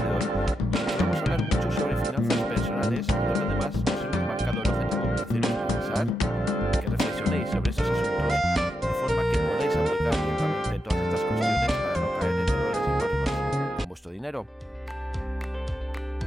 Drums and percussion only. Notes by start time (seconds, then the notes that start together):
0.21 closed hi-hat, high conga
0.48 kick, closed hi-hat
0.60 high conga, low conga
0.73 snare, muted conga
0.87 snare
0.99 high tom, high conga
1.13 mid tom
1.26 mid tom
1.39 floor tom, high conga, low conga
1.51 kick, closed hi-hat, muted conga
1.77 closed hi-hat, high conga
1.91 low conga
2.05 closed hi-hat
2.17 high conga, low conga
2.30 snare, closed hi-hat, muted conga
2.56 closed hi-hat, high conga
2.83 closed hi-hat
2.96 high conga, low conga
3.09 kick, closed hi-hat, muted conga
3.35 closed hi-hat, high conga
3.49 low conga
3.61 closed hi-hat
3.74 high conga, low conga
3.87 snare, closed hi-hat, muted conga
4.13 closed hi-hat, high conga
4.39 closed hi-hat
4.53 high conga, low conga
4.65 kick, closed hi-hat, muted conga
4.91 closed hi-hat, high conga
5.04 low conga
5.17 closed hi-hat
5.30 high conga, low conga
5.43 snare, closed hi-hat, muted conga
5.69 closed hi-hat, high conga
5.96 closed hi-hat
6.08 high conga, low conga
6.20 kick, closed hi-hat, muted conga, low conga
6.47 closed hi-hat, high conga
6.73 kick, closed hi-hat
6.87 high conga, low conga
7.00 snare, closed hi-hat, muted conga
7.26 closed hi-hat, high conga
7.52 high tom
7.65 kick, high conga, low conga
7.78 kick, closed hi-hat
8.04 closed hi-hat
8.30 closed hi-hat
8.56 kick, snare, closed hi-hat
8.82 closed hi-hat
9.08 closed hi-hat
9.34 kick, closed hi-hat
9.60 closed hi-hat
9.86 closed hi-hat
10.12 kick, snare, closed hi-hat
10.38 closed hi-hat
10.64 closed hi-hat
10.90 kick, closed hi-hat
11.16 closed hi-hat
11.43 closed hi-hat
11.69 kick, snare, closed hi-hat
11.95 closed hi-hat
12.21 closed hi-hat
12.48 kick, closed hi-hat
12.74 closed hi-hat
13.00 closed hi-hat
13.26 kick, snare, closed hi-hat
13.53 closed hi-hat
13.79 snare